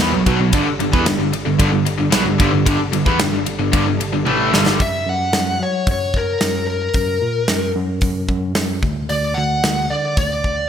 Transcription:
0.00 0.12 E2 medium
0.00 0.13 E3 medium
0.00 0.48 B3 medium
0.00 0.14 B3 medium
0.00 0.48 F#4 medium
0.00 0.48 C#5 medium
0.12 0.25 B1 medium
0.12 0.27 B2 medium
0.12 0.28 F#3 medium
0.26 0.38 B1 loud
0.26 0.39 B2 medium
0.26 0.40 F#3 loud
0.26 kick loud
0.26 ride medium
0.39 0.52 B1 medium
0.39 0.54 B2 medium
0.39 0.54 F#3 medium
0.51 0.64 G1 medium
0.51 0.66 G2 medium
0.51 0.66 D3 loud
0.51 4.75 G3 medium
0.51 4.75 D4 medium
0.51 4.75 A4 medium
0.51 kick loud
0.51 ride loud
0.65 0.78 G1 soft
0.65 muted overdriven electric guitar stroke medium
0.65 muted distorted electric guitar stroke medium
0.79 0.92 G1 medium
0.79 0.93 G2 medium
0.79 0.92 D3 medium
0.79 ride medium
0.92 1.06 E2 medium
0.92 1.05 E3 loud
0.92 1.06 B3 loud
0.92 kick loud
1.06 1.17 G1 medium
1.06 1.17 G2 medium
1.06 1.18 D3 medium
1.06 snare loud
1.06 ride medium
1.18 1.31 G1 medium
1.18 1.31 G2 medium
1.18 1.33 D3 medium
1.33 1.45 G1 soft
1.33 muted distorted electric guitar stroke medium
1.33 muted overdriven electric guitar stroke medium
1.33 ride medium
1.45 1.58 G1 medium
1.45 1.57 G2 medium
1.45 1.58 D3 medium
1.58 1.71 G1 medium
1.58 1.70 G2 loud
1.58 1.70 D3 loud
1.58 kick loud
1.58 ride medium
1.71 1.84 G1 medium
1.71 1.84 G2 medium
1.71 1.86 D3 medium
1.85 1.97 G1 soft
1.85 muted distorted electric guitar stroke medium
1.85 muted overdriven electric guitar stroke medium
1.85 ride medium
1.98 2.11 G1 medium
1.98 2.12 G2 medium
1.98 2.10 D3 medium
2.11 2.25 B1 loud
2.11 2.24 B2 medium
2.11 2.25 F#3 loud
2.11 snare loud
2.11 ride medium
2.25 2.38 G1 medium
2.25 2.37 G2 medium
2.25 2.38 D3 medium
2.38 2.51 G1 medium
2.38 2.51 G2 loud
2.38 2.51 D3 medium
2.38 kick loud
2.38 ride medium
2.52 2.65 G1 medium
2.52 2.64 G2 medium
2.52 2.65 D3 medium
2.65 2.78 G1 loud
2.65 2.78 G2 medium
2.65 2.79 D3 loud
2.65 kick loud
2.65 ride loud
2.79 2.91 G1 soft
2.79 muted distorted electric guitar stroke medium
2.79 muted overdriven electric guitar stroke medium
2.92 3.05 G1 medium
2.92 3.06 G2 medium
2.92 3.06 D3 medium
2.92 ride medium
3.06 3.19 E2 loud
3.06 3.19 E3 medium
3.06 3.19 B3 loud
3.06 kick loud
3.19 3.31 G1 medium
3.19 3.32 G2 medium
3.19 3.32 D3 medium
3.19 snare loud
3.19 ride medium
3.32 3.45 G1 medium
3.32 3.44 G2 medium
3.32 3.46 D3 medium
3.45 3.57 G1 soft
3.45 muted distorted electric guitar stroke medium
3.45 muted overdriven electric guitar stroke medium
3.45 ride medium
3.58 3.71 G1 medium
3.58 3.70 G2 medium
3.58 3.71 D3 medium
3.72 3.84 G1 medium
3.72 3.85 G2 loud
3.72 3.85 D3 loud
3.72 kick loud
3.72 ride loud
3.86 3.98 G1 medium
3.86 3.99 G2 medium
3.86 4.00 D3 medium
3.99 4.12 G1 soft
3.99 muted overdriven electric guitar stroke medium
3.99 muted distorted electric guitar stroke medium
3.99 ride medium
4.13 4.25 G1 medium
4.13 4.26 G2 medium
4.13 4.25 D3 medium
4.25 4.51 A1 medium
4.25 4.52 A2 medium
4.25 4.52 E3 medium
4.25 4.53 A3 loud
4.25 high tom medium
4.51 4.78 G1 medium
4.51 4.78 G2 medium
4.51 4.78 D3 loud
4.51 4.79 G3 loud
4.51 snare medium
4.66 snare loud
4.80 5.03 F#2 medium
4.80 5.08 E5 medium
4.80 kick loud
4.80 open hi-hat medium
5.06 5.29 F#2 medium
5.06 5.63 F#5 loud
5.33 5.56 F#2 medium
5.33 snare loud
5.33 open hi-hat soft
5.60 5.83 F#3 medium
5.60 5.86 C#5 medium
5.87 6.34 F#2 medium
5.87 kick loud
5.87 open hi-hat medium
5.91 6.17 C#5 medium
6.14 6.66 A#4 medium
6.14 kick medium
6.41 6.88 F#2 medium
6.41 snare loud
6.41 open hi-hat medium
6.67 7.71 A#4 medium
6.94 7.18 F#2 medium
6.94 kick loud
6.94 open hi-hat soft
7.21 7.45 A#2 medium
7.48 7.72 F#2 medium
7.48 snare medium
7.48 open hi-hat soft
7.75 7.98 F#2 medium
8.01 8.25 F#2 medium
8.01 kick loud
8.01 open hi-hat medium
8.29 8.52 F#2 medium
8.29 kick medium
8.55 8.79 F#2 medium
8.55 snare loud
8.55 open hi-hat medium
8.83 9.06 D2 medium
8.83 kick medium
9.09 9.33 D2 medium
9.09 9.37 D5 medium
9.09 open hi-hat soft
9.34 9.60 D2 medium
9.34 9.91 F#5 loud
9.64 9.87 D2 medium
9.64 snare loud
9.64 open hi-hat soft
9.90 10.14 D3 medium
9.90 10.17 D5 medium
10.17 10.64 D2 medium
10.17 10.69 D5 medium
10.17 kick loud
10.17 open hi-hat soft
10.44 kick medium

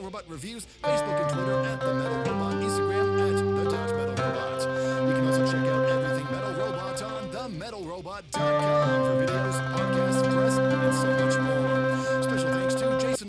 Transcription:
0.00 0.35 G4 soft
0.84 1.34 D3 medium
0.84 1.29 D4 medium
0.84 1.29 D5 medium
0.84 1.08 D5 medium
1.10 1.32 D5 medium
1.32 1.80 C3 medium
1.32 1.77 C4 medium
1.32 1.77 C5 medium
1.32 1.79 C5 medium
1.80 2.30 C3 medium
1.80 2.03 C4 medium
1.80 1.88 C5 medium
1.80 2.10 C5 medium
1.86 1.94 D5 medium
1.93 2.27 C5 medium
2.06 2.27 A#3 medium
2.06 2.33 A#4 medium
2.25 4.21 G2 medium
2.25 5.10 G3 medium
2.25 3.61 G3 medium
2.25 3.73 G4 medium
2.32 3.78 G4 medium
2.51 4.41 D4 soft
3.65 3.72 C4 medium
3.71 4.16 A#3 medium
3.71 4.18 A#4 medium
3.76 4.23 A#4 medium
4.17 6.98 C3 medium
4.17 4.32 C3 medium
4.17 4.31 C4 medium
4.17 4.31 C5 medium
4.21 4.28 C5 medium
4.27 4.37 A#4 medium
4.33 7.42 C3 medium
4.33 4.38 C4 medium
4.33 7.42 C5 medium
4.33 7.47 C5 medium
4.40 4.46 C4 medium
4.47 4.52 C4 medium
4.53 4.59 C4 soft
4.60 4.67 C4 medium
4.69 4.75 C4 soft
4.76 4.82 C4 medium
4.85 4.90 C4 soft
4.92 4.96 C4 soft
4.97 5.03 C4 soft
5.06 5.11 C4 soft
5.14 5.18 C4 soft
5.20 5.25 C4 soft
5.26 5.31 C4 soft
5.33 5.38 C4 soft
5.39 5.46 C4 soft
5.49 5.52 C4 soft
5.53 5.59 C4 soft
5.61 5.67 C4 soft
5.68 5.74 C4 soft
5.76 5.82 C4 soft
5.84 5.89 C4 soft
5.91 5.96 C4 medium
5.97 6.03 C4 soft
6.05 6.09 C4 soft
6.11 6.17 C4 soft
6.18 6.24 C4 soft
6.26 6.32 C4 soft
6.33 6.37 C4 medium
6.39 6.44 C4 soft
6.46 6.50 C4 medium
6.51 6.58 C4 soft
6.59 6.64 C4 medium
6.65 6.72 C4 medium
6.74 6.79 C4 medium
6.80 6.86 C4 soft
6.87 6.94 C4 medium
6.95 6.99 C4 medium
7.01 7.08 C4 medium
7.09 7.14 C4 medium
7.15 7.23 C4 medium
8.34 8.86 D3 loud
8.34 8.57 D4 medium
8.34 8.60 D5 medium
8.40 8.61 D5 loud
8.59 8.82 D4 medium
8.59 8.85 D5 medium
8.59 8.87 D5 loud
8.82 9.31 C3 medium
8.82 9.27 C4 medium
8.82 9.31 C5 medium
8.82 9.32 C5 loud
9.27 12.15 C3 medium
9.27 9.36 C4 medium
9.32 13.15 C3 medium
9.32 13.15 C5 medium
9.32 13.15 C5 loud
9.38 9.43 C4 medium
9.45 9.52 C4 medium
9.54 9.58 C4 medium
9.59 9.65 C4 medium
9.66 9.72 C4 medium
9.74 11.67 G3 medium
9.74 9.80 C4 medium
9.81 9.86 C4 medium
9.87 9.94 C4 medium
9.95 9.99 C4 medium
10.00 10.07 C4 medium
10.08 10.14 C4 medium
10.15 10.22 C4 medium
10.23 10.28 C4 medium
10.23 12.16 C4 soft
10.29 10.37 C4 medium
10.38 10.44 C4 medium
10.45 10.51 C4 medium
10.52 10.55 C4 medium
10.57 10.63 C4 medium
10.64 10.72 C4 medium
10.70 10.79 C4 medium
10.70 12.64 D4 medium
10.80 10.86 C4 soft
10.87 10.95 C4 medium
10.96 11.03 C4 medium
11.04 11.09 C4 medium
11.10 11.17 C4 medium
11.18 11.24 C4 medium
11.18 13.13 G4 soft
11.25 11.30 C4 soft
11.31 11.38 C4 medium
11.40 11.44 C4 medium
11.45 11.50 C4 medium
11.52 11.59 C4 soft
11.60 11.66 C4 medium
11.67 11.74 C4 soft
11.75 11.83 C4 medium
11.84 11.91 C4 soft
11.93 11.98 C4 medium
11.99 12.06 C4 soft
12.07 12.14 C4 medium
12.15 12.21 C4 soft
12.22 12.27 C4 medium
12.28 12.35 C4 soft
12.37 12.44 C4 medium
12.47 12.51 C4 medium
12.53 12.59 C4 medium
12.61 12.66 C4 medium
12.69 12.74 C4 medium
12.76 12.81 C4 medium
12.82 12.88 C4 medium
12.91 12.97 C4 soft
12.99 13.04 C4 medium
13.06 13.12 C4 medium

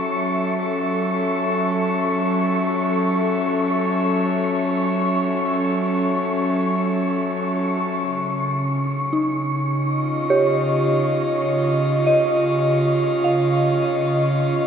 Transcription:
0.00 7.95 F#3 medium
0.00 7.95 C#4 medium
0.00 7.95 A4 medium
0.00 7.96 E5 medium
0.00 14.66 C#6 medium
7.97 14.66 C#3 medium
9.13 10.25 D#4 soft
9.71 14.66 D#5 medium
9.83 14.66 F4 medium
10.30 13.27 G4 soft
10.30 12.30 C#5 medium
12.06 13.48 D#5 medium
13.24 14.66 F5 medium

